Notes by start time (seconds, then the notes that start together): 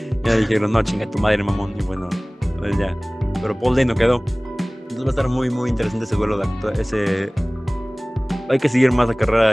Already playing: B3 E4 F#4 G4 B4 D5
0.12 kick
0.24 B2 D3 A3 B3 D4 F#4 A4 C#5 C#6, kick, closed hi-hat
0.55 B5, closed hi-hat
0.74 A2, kick
0.85 A5, snare, closed hi-hat
1.15 F#2 B5, kick, closed hi-hat
1.48 F#2 D3 C#4 F#4 C#6, kick, closed hi-hat
1.80 kick, closed hi-hat
1.96 D6
2.11 snare, closed hi-hat
2.41 E2 D3 E3 B3 E4 F#4 G4 B4 D5, kick, closed hi-hat
2.72 E2 B3 E4 F#4 G4 D5 B5, kick, closed hi-hat
3.01 A5, closed hi-hat
3.21 G2, kick
3.35 G5, snare, closed hi-hat
3.64 E2 B3 E4 F#4 G4 D5 A5, kick, closed hi-hat
3.96 F#2 B5, kick, closed hi-hat
4.27 kick, closed hi-hat
4.43 B3 E4 F#4 G4 D5 B5
4.59 snare, closed hi-hat
4.90 closed hi-hat
5.07 kick
5.18 B2 A3 B3 D4 F#4 A4 C#5 C#6, kick, closed hi-hat
5.50 B5, closed hi-hat
5.69 A2, kick
5.82 A5, snare, closed hi-hat
6.12 F#2 B5, kick, closed hi-hat
6.42 F#2 D3 C#4 F#4 C#6, kick, closed hi-hat
6.75 kick, closed hi-hat
6.93 D6
7.06 snare, closed hi-hat
7.36 E2 E3 G3 B3 E4 F#4 G4 D5, kick, closed hi-hat
7.67 B3 E4 F#4 G4 D5 B5, kick, closed hi-hat
7.98 A5, closed hi-hat
8.16 kick
8.29 G5, snare, closed hi-hat
8.59 B3 E4 F#4 G4 D5 A5, closed hi-hat
8.91 B5, kick, closed hi-hat
9.22 kick, closed hi-hat
9.38 B3 E4 F#4 G4 D5
9.42 B5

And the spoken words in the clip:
ya dijeron, no, chinga tu madre, mamón. Y bueno, entonces ya. Pero Paul Dano quedó. Entonces va a estar muy, muy interesante ese duelo de acto- ese Hay que seguir más la carrera